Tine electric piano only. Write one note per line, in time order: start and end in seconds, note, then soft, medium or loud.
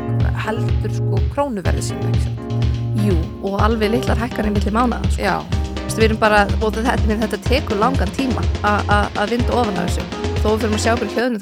0.00 0.35 G#3 medium
0.00 0.35 A#3 medium
0.00 0.35 C#4 medium
0.00 0.35 F4 medium
0.44 1.22 G#3 medium
0.44 1.22 A#3 medium
0.44 1.22 C#4 medium
0.44 1.23 G#4 medium
1.65 1.85 G#3 medium
1.65 1.85 A#3 medium
1.65 1.85 C#4 medium
1.65 1.85 F4 loud
1.89 2.28 G#3 medium
1.89 2.29 A#3 medium
1.89 2.29 C#4 medium
1.89 2.29 G4 medium
2.38 2.87 G#3 medium
2.38 2.87 A#3 medium
2.38 2.87 C#4 medium
2.38 2.87 F4 medium
2.98 3.47 G#3 medium
2.98 3.47 A#3 medium
2.98 3.47 C#4 medium
2.98 3.47 F4 medium
3.58 3.78 G3 medium
3.58 3.78 C4 medium
3.58 3.78 D#4 medium
3.58 3.78 G4 medium
3.83 4.22 G3 medium
3.83 4.22 C4 medium
3.83 4.22 D#4 medium
3.83 4.22 G4 medium
4.31 5.09 G3 medium
4.31 5.09 C4 medium
4.31 5.09 D#4 medium
4.31 5.10 G4 medium
5.52 5.72 G3 medium
5.52 5.72 C4 medium
5.52 5.72 D#4 medium
5.52 5.72 G4 loud
5.76 6.16 G3 medium
5.76 6.16 C4 medium
5.76 6.16 D#4 medium
5.76 6.16 G4 loud
6.25 6.74 G3 medium
6.25 6.74 C4 medium
6.25 6.74 D#4 medium
6.25 6.74 G4 medium
6.85 7.34 G3 medium
6.85 7.34 C4 medium
6.85 7.34 D#4 medium
6.85 7.35 F4 loud
7.46 7.65 G#3 medium
7.46 7.66 C4 medium
7.46 7.66 D#4 medium
7.46 7.66 F4 loud
7.70 8.09 G#3 medium
7.70 8.09 C4 medium
7.70 8.09 D#4 medium
7.70 8.09 F4 medium
8.19 8.97 G#3 medium
8.19 8.97 C4 medium
8.19 8.97 D#4 medium
8.19 8.97 F4 medium
9.39 9.59 G#3 medium
9.39 9.59 C4 medium
9.39 9.59 D#4 medium
9.39 9.59 G#4 loud
9.63 10.03 G#3 medium
9.63 10.03 C4 medium
9.63 10.03 D#4 medium
9.63 10.03 F4 loud
10.12 10.61 G#3 medium
10.12 10.61 C4 medium
10.12 10.61 D#4 medium
10.12 10.61 G#4 loud
10.72 11.21 G#3 medium
10.72 11.21 C4 medium
10.72 11.21 D#4 medium
10.72 11.21 F4 loud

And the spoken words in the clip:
er heldur sko krónuverði sínu ekki satt? Jú, og alveg litlar hækkanir milli mánaða sko. Já, Vistu, við erum bara, og þetta, þetta tekur langan tíma að vinda ofan af þessu. Og þó við fyrir að sjá okkur í hjöðinu